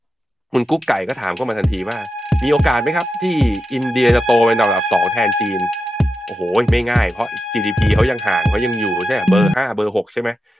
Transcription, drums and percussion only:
0.55 closed hi-hat
0.69 closed hi-hat
0.82 closed hi-hat
0.96 closed hi-hat
1.09 closed hi-hat
1.23 closed hi-hat
1.37 closed hi-hat
1.50 closed hi-hat
1.64 kick, closed hi-hat
1.78 closed hi-hat
1.91 closed hi-hat
2.05 closed hi-hat
2.19 closed hi-hat
2.22 closed hi-hat
2.25 closed hi-hat
2.29 kick, closed hi-hat
2.32 closed hi-hat
2.36 closed hi-hat
2.39 closed hi-hat
2.42 closed hi-hat
2.46 closed hi-hat
2.49 closed hi-hat
2.53 closed hi-hat
2.56 kick, closed hi-hat
2.59 closed hi-hat
2.63 closed hi-hat
2.66 closed hi-hat
2.70 closed hi-hat
2.73 closed hi-hat
2.87 closed hi-hat
3.00 closed hi-hat
3.14 closed hi-hat
3.28 closed hi-hat
3.41 kick, closed hi-hat
3.55 closed hi-hat
3.64 closed hi-hat
3.68 closed hi-hat
3.71 closed hi-hat
3.73 closed hi-hat
3.75 closed hi-hat
3.78 closed hi-hat
3.80 closed hi-hat
3.82 closed hi-hat
3.96 closed hi-hat
4.09 kick, closed hi-hat
4.23 closed hi-hat
4.37 closed hi-hat
4.50 closed hi-hat
4.64 closed hi-hat
4.78 closed hi-hat
4.91 closed hi-hat
5.05 closed hi-hat
5.32 closed hi-hat
5.46 closed hi-hat
5.59 closed hi-hat
5.73 closed hi-hat
5.87 closed hi-hat
6.00 kick, closed hi-hat
6.14 closed hi-hat
6.28 closed hi-hat
6.55 closed hi-hat
6.68 kick, closed hi-hat
6.71 closed hi-hat
6.73 closed hi-hat
6.75 closed hi-hat
6.78 closed hi-hat
6.80 closed hi-hat
6.82 closed hi-hat
6.89 closed hi-hat
6.96 kick, closed hi-hat
7.03 closed hi-hat
7.09 closed hi-hat
7.23 closed hi-hat
7.37 closed hi-hat
7.64 closed hi-hat
7.78 kick, closed hi-hat
7.82 kick
7.87 kick
7.91 kick, closed hi-hat
7.96 kick
8.00 kick
8.05 closed hi-hat
8.19 closed hi-hat
8.32 closed hi-hat
8.46 kick
8.59 closed hi-hat
8.73 closed hi-hat
8.87 closed hi-hat
9.00 closed hi-hat
9.28 closed hi-hat
9.41 closed hi-hat
9.45 closed hi-hat

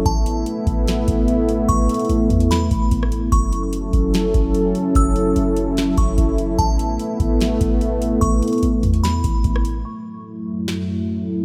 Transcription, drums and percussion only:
0.06 kick, closed hi-hat
0.26 closed hi-hat
0.46 closed hi-hat
0.67 kick, closed hi-hat
0.87 snare, closed hi-hat
1.08 kick, closed hi-hat
1.28 closed hi-hat
1.49 closed hi-hat
1.69 kick, closed hi-hat
1.89 closed hi-hat
1.94 closed hi-hat
1.99 closed hi-hat
2.05 closed hi-hat
2.09 closed hi-hat
2.30 kick, closed hi-hat, open hi-hat
2.40 closed hi-hat
2.51 snare, closed hi-hat
2.71 kick, closed hi-hat
2.91 kick, closed hi-hat
3.03 cross-stick
3.12 closed hi-hat
3.32 kick, closed hi-hat
3.53 closed hi-hat
3.73 closed hi-hat
3.93 kick, closed hi-hat
4.14 snare, closed hi-hat
4.34 kick, closed hi-hat
4.54 closed hi-hat
4.75 closed hi-hat
4.95 kick, closed hi-hat
5.16 closed hi-hat
5.36 closed hi-hat
5.56 closed hi-hat
5.77 snare, closed hi-hat
5.97 kick, closed hi-hat
6.18 kick, closed hi-hat
6.38 closed hi-hat
6.59 kick, closed hi-hat
6.79 closed hi-hat
6.99 closed hi-hat
7.20 kick, closed hi-hat
7.41 snare, closed hi-hat
7.61 kick, closed hi-hat
7.81 closed hi-hat
8.02 closed hi-hat
8.22 kick, closed hi-hat
8.42 closed hi-hat
8.48 closed hi-hat
8.53 closed hi-hat
8.58 closed hi-hat
8.63 closed hi-hat
8.83 kick, closed hi-hat, open hi-hat
8.94 closed hi-hat
9.04 snare, closed hi-hat
9.24 kick, closed hi-hat
9.44 kick, closed hi-hat
9.56 cross-stick
9.65 closed hi-hat
10.68 snare

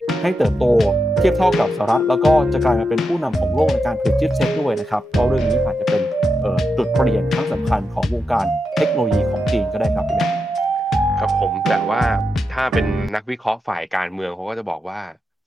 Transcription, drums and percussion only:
0.09 snare, closed hi-hat
0.45 kick, shaker
0.79 kick, closed hi-hat
1.17 kick, shaker
1.52 snare, closed hi-hat
1.88 shaker
2.25 kick, closed hi-hat
2.61 shaker
2.98 snare, closed hi-hat
3.34 kick, shaker
3.68 kick, closed hi-hat
4.05 kick, shaker
4.41 snare, closed hi-hat
4.77 shaker
5.14 kick, closed hi-hat
5.38 snare
5.50 shaker
5.87 snare, closed hi-hat
6.23 kick, shaker
6.58 kick, closed hi-hat
6.95 kick, shaker
7.31 snare, closed hi-hat
7.66 kick, shaker
8.03 kick, closed hi-hat
8.39 shaker
8.77 snare, closed hi-hat
9.12 kick, shaker
9.47 kick, closed hi-hat
9.84 kick, shaker
10.20 snare, closed hi-hat
10.55 shaker
10.92 kick, closed hi-hat
11.28 shaker
11.66 snare, closed hi-hat
12.01 kick, shaker
12.36 kick, closed hi-hat
12.73 kick, shaker

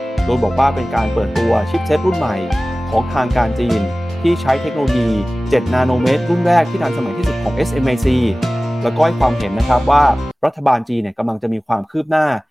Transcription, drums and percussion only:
0.18 kick, closed hi-hat
0.57 closed hi-hat
0.96 closed hi-hat
1.35 snare, closed hi-hat
1.74 closed hi-hat
2.13 closed hi-hat
2.52 kick, closed hi-hat
2.92 closed hi-hat
3.31 kick, closed hi-hat
3.70 snare, closed hi-hat
4.09 closed hi-hat
4.48 closed hi-hat
4.87 kick, closed hi-hat
5.27 closed hi-hat
5.66 closed hi-hat
6.06 snare, closed hi-hat
6.45 closed hi-hat
6.84 closed hi-hat
7.23 kick, closed hi-hat
7.63 closed hi-hat
8.02 kick, closed hi-hat
8.42 snare, closed hi-hat
8.81 closed hi-hat
9.21 kick
9.40 floor tom
9.60 kick, crash
9.99 closed hi-hat

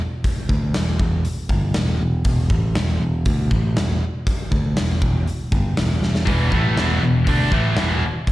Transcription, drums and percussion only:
0.24 kick, open hi-hat
0.49 kick
0.74 snare, open hi-hat
0.99 kick
1.25 open hi-hat
1.49 kick
1.74 snare, open hi-hat
2.25 kick, open hi-hat
2.50 kick
2.75 snare, open hi-hat
3.25 kick, open hi-hat
3.51 kick
3.77 snare, open hi-hat
4.27 kick, open hi-hat
4.52 kick
4.77 snare, open hi-hat
5.02 kick
5.28 open hi-hat
5.52 kick
5.77 snare, open hi-hat
6.03 snare
6.15 snare
6.27 kick, open hi-hat
6.52 kick
6.77 snare, open hi-hat
7.27 kick, open hi-hat
7.52 kick
7.76 snare, open hi-hat
8.27 kick, open hi-hat

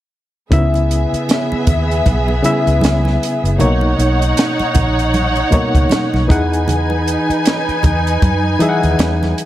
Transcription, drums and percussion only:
0.52 kick, closed hi-hat, muted conga, low conga
0.74 closed hi-hat, muted conga
0.91 closed hi-hat
1.14 closed hi-hat
1.29 snare, closed hi-hat, muted conga
1.52 muted conga
1.67 kick, closed hi-hat, low conga
1.91 closed hi-hat
2.06 kick, closed hi-hat, muted conga, high conga
2.28 muted conga
2.44 closed hi-hat, high conga
2.67 closed hi-hat
2.81 snare, closed hi-hat, muted conga, high conga
3.05 snare, high conga
3.23 closed hi-hat
3.45 closed hi-hat
3.60 closed hi-hat, low conga
3.81 muted conga
3.99 closed hi-hat
4.22 closed hi-hat
4.37 snare, closed hi-hat
4.59 closed hi-hat, muted conga
4.74 kick, closed hi-hat, low conga
4.99 closed hi-hat
5.14 closed hi-hat, high conga
5.35 closed hi-hat, muted conga
5.52 kick, closed hi-hat, high conga
5.75 kick, closed hi-hat
5.89 snare, closed hi-hat, muted conga, high conga
6.14 snare, muted conga, high conga
6.30 kick, closed hi-hat
6.53 closed hi-hat
6.68 closed hi-hat, muted conga, low conga
6.90 muted conga
7.08 closed hi-hat
7.30 closed hi-hat
7.45 snare, closed hi-hat
7.69 closed hi-hat
7.83 kick, closed hi-hat, low conga
8.07 closed hi-hat
8.22 kick, closed hi-hat, muted conga, high conga
8.60 closed hi-hat, high conga
8.83 closed hi-hat
8.99 snare, closed hi-hat, high conga
9.22 snare, muted conga, high conga
9.38 closed hi-hat

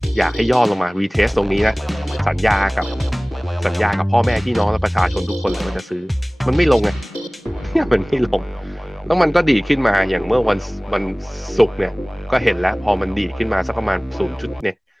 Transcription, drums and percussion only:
0.03 kick, closed hi-hat
0.22 closed hi-hat
0.53 closed hi-hat
0.65 snare, closed hi-hat
1.14 kick, closed hi-hat
1.27 closed hi-hat
1.58 kick, snare
1.77 closed hi-hat
1.89 snare, closed hi-hat
2.08 closed hi-hat
2.38 closed hi-hat
2.51 kick, closed hi-hat
2.70 closed hi-hat
3.00 kick, closed hi-hat
3.13 snare, closed hi-hat
3.62 cross-stick, closed hi-hat
3.75 closed hi-hat
3.93 cross-stick
4.24 kick, closed hi-hat
4.36 snare, closed hi-hat
4.55 closed hi-hat
4.67 kick
4.86 closed hi-hat
4.98 kick, closed hi-hat
5.17 closed hi-hat
5.54 closed hi-hat
5.60 snare, closed hi-hat
5.79 closed hi-hat
6.09 kick, cross-stick, closed hi-hat
6.22 closed hi-hat
6.41 closed hi-hat
6.53 kick, snare
6.72 closed hi-hat
6.84 snare, closed hi-hat
7.03 closed hi-hat
7.34 closed hi-hat

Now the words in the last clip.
อยากให้ย่อลงมา retest ตรงนี้นะ สัญญากับสัญญากับพ่อแม่พี่น้องและประชาชนทุกคนแล้วว่าจะซื้อมันไม่ลงไงเนี่ยมันไม่ลงแล้วมันก็ดีขึ้นมาอย่างเมื่อวันวันศุกร์เนี่ยก็เห็นแล้ว พอมันดีขึ้นมาสักประมาณศูนย์จุดเนี่ย